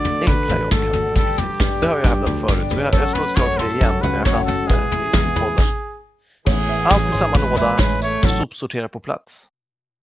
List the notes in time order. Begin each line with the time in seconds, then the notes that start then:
Already playing: D3 A3 D4 F#4 D5
0.05 A3 D4 F#4 A4, floor tom
0.27 D3 A3 D4 F#4 B4, kick, floor tom
0.48 A1 A3 D4 F#4, floor tom
0.71 G#1 D3 A3 D4 F#4 A4, kick, snare, floor tom
0.93 A3 D4 F#4, floor tom
1.15 G1 G2 D3 G3 B3 D4 G4 A4, kick, floor tom
1.38 B3 D4 G4, floor tom
1.59 G2 D3 G3 B3 D4 G4, kick, snare, floor tom
1.81 G3 B3 D4 G4, floor tom
2.04 G2 D3 G3 B3 D4 G4, kick, floor tom
2.26 D2 G3 B3 D4 G4, floor tom
2.48 G1 G2 D3 G3 B3 D4 G4, kick, snare, floor tom
2.70 G3 B3 D4 G4 B4, floor tom
2.92 F#1 F#2 C#3 F#3 A3 C#4 F#4 A4 C#5, kick, floor tom
3.14 F#3 A3 C#4 F#4 B4, floor tom
3.36 F#2 C#3 F#3 A3 C#4 F#4 C#5 A5, kick, snare, clap, floor tom
3.58 F#3 A3 C#4 F#4 A4 C6, floor tom
3.80 F#2 C#3 F#3 A3 C#4 F#4 A5, kick, floor tom
4.01 C#2 F#3 A3 C#4 F#4 B4 F#5, floor tom
4.24 F#1 F#2 C#3 F#3 A3 C#4 F#4 C#5, kick, snare, clap, floor tom
4.44 C#4 F#4 A4 F#5, floor tom
4.48 F#3 A3
4.67 E1 E2 B2 E3 G#3 B3 G#4 B4, kick, floor tom
4.71 E4
4.91 E3 G#3 B3 G#4, floor tom
5.13 E2 B2 E3 G#3 B3 G#4 G#5, kick, snare, clap, floor tom
5.35 E3 G#3 B3 E4 G#4 B5, floor tom
5.57 kick, crash
6.45 A1 A2 E3 G#3 B3 C#4 E4 G#4 C#5, kick, floor tom, crash, tambourine
6.69 B3 C#4 G#4 E5
6.90 A1 A2 E3 B3 C#4 G#4 B5, kick, snare, clap, tambourine
7.11 G#1 B3 C#4 G#4 C6, tambourine
7.34 A1 E3 G#3 B3 C#4 G#4 B4 B5, kick, floor tom
7.56 G#3 B3 C#4 G#4 B4 E5, clap, floor tom, tambourine
7.78 A1 A2 E3 G#3 B3 C#4 G#4 B4 C#5, kick, snare, clap, tambourine
8.00 A3 B3 C#4 G#4 C#5 E5, tambourine
8.22 A1 A2 F#3 A3 C#4 F#4 A4 C#5, kick, floor tom, tambourine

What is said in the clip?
enkla jobb kallar vi det, precis. Det har jag hävdat förut och jag, jag slår ett slag för det igen nu när jag har chansen här i, i podden. Allt i samma låda, sopsortera på plats.